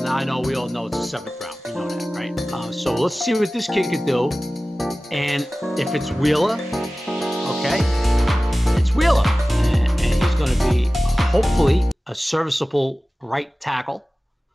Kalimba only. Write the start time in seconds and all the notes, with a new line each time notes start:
1.27 C5
1.41 C5
1.65 D5
2.38 C5
2.48 C5
3.21 F5
3.69 G5
5.14 C5
5.28 C5
5.52 D5
5.87 F5
6.59 C5
9.01 C5
9.15 C5
9.39 D5
10.12 C5
10.22 C5
10.95 F5
11.43 G5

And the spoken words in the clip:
Now I know we all know it's the seventh round. We know that, right? Uh, so let's see what this kid could do. And if it's Wheeler, okay, it's Wheeler. And, and he's going to be hopefully a serviceable right tackle